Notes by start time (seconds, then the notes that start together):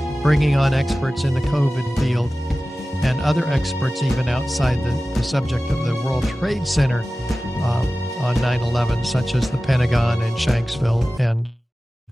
Already playing: C#3 B3 F4 G#4 G#5
0.09 B1, open hi-hat, low conga
0.25 C2
0.36 C#2, kick, closed hi-hat, muted conga, low conga
0.51 high conga
0.63 open hi-hat, high conga
0.79 F2
0.90 kick, snare, clap, closed hi-hat
1.05 high conga
1.17 F2 B4 B5, open hi-hat, low conga
1.42 C#3, kick, closed hi-hat
1.70 open hi-hat, muted conga
1.86 A#2
1.97 G#2, kick, snare, clap, closed hi-hat
2.23 D#2 D#3 F#3 C#4 A#4 A#5, open hi-hat, muted conga, low conga
2.50 kick, closed hi-hat, low conga
2.66 high conga
2.77 open hi-hat, high conga
2.93 F#2
3.03 kick, snare, clap, closed hi-hat
3.19 D#2, high conga
3.30 D#3, open hi-hat, muted conga, low conga
3.56 F#2, kick, closed hi-hat, muted conga
3.83 open hi-hat
4.10 kick, snare, clap, closed hi-hat
4.26 D#2
4.36 C#2, open hi-hat, low conga
4.52 D2
4.63 D#2, kick, closed hi-hat, low conga
4.78 high conga
4.89 open hi-hat, muted conga, high conga
5.05 A#1
5.16 kick, snare, clap, closed hi-hat
5.31 high conga
5.43 D#2 C#5 C#6, open hi-hat, muted conga, low conga
5.69 D#3, kick, closed hi-hat
5.96 open hi-hat, muted conga
6.12 D#2
6.22 A#1, kick, snare, clap, closed hi-hat, muted conga
6.49 F#1 A#3 A#4 A#5, open hi-hat, low conga
6.76 kick, closed hi-hat, low conga
6.91 high conga
7.03 open hi-hat, muted conga, high conga
7.19 A#1
7.29 kick, snare, clap, closed hi-hat, muted conga
7.44 F#1, high conga
7.55 F#2, open hi-hat, muted conga, low conga
7.82 F#2, kick, closed hi-hat
8.09 open hi-hat, muted conga
8.35 kick, snare, clap, closed hi-hat, muted conga
8.52 F#1
8.61 E1, open hi-hat, muted conga, low conga
8.78 F1
8.89 F#1, kick, closed hi-hat, muted conga, low conga
9.04 high conga
9.16 open hi-hat, muted conga, high conga
9.31 A#1
9.42 kick, snare, clap, closed hi-hat, muted conga
9.58 high conga
9.68 D#2 C#5 C#6, open hi-hat, muted conga, low conga
9.94 F#2, kick, closed hi-hat, muted conga
10.22 open hi-hat
10.38 D#2
10.48 A#1, kick, snare, clap, closed hi-hat
10.74 G1, open hi-hat, muted conga, low conga
11.01 G#1 C3 G#3 C5 C6, kick, closed hi-hat, muted conga, low conga